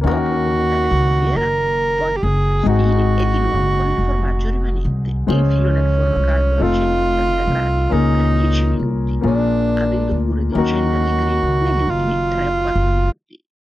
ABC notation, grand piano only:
X:1
M:6/8
L:1/8
Q:3/8=46
K:Ebdor
V:1 name="Grand piano"
[B,DEGB]6 | [A,CEGA]6 | [A,DFAc]3 [=A,CEF=A]3 | [B,DFAB]3 [B,D=DFAB]3 |
[G,B,DEB]6 |]
V:2 name="Grand piano" clef=bass
E,3 z3 | A,,3 z3 | F,3 z3 | B,,3 B,,3 |
E,3 z3 |]